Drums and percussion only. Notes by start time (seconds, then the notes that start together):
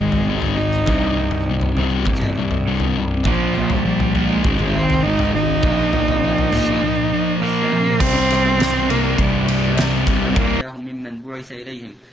0.12 floor tom
0.42 floor tom
0.86 kick, floor tom
1.31 floor tom
1.61 floor tom
1.77 floor tom
2.05 kick, floor tom
2.21 mid tom
2.51 floor tom
2.80 floor tom
3.24 kick, floor tom
3.70 floor tom
4.00 floor tom
4.15 floor tom
4.44 kick, floor tom
4.59 mid tom
4.90 floor tom
5.19 floor tom
5.63 kick, floor tom
5.93 floor tom
6.08 floor tom
6.38 floor tom
6.53 floor tom, mid tom
8.00 kick, crash
8.30 snare, ride
8.60 snare, ride
8.90 ride
9.18 kick, ride
9.48 ride
9.77 snare, ride
10.07 kick, ride
10.36 kick, ride